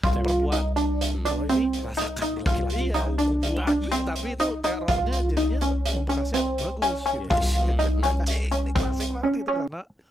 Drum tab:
HH |xxxxxxxxxx|xxxxxxxxxx|xxxxxxxxxx|xxxxxxxx--|
BD |o---------|o---------|o---------|o-----o---|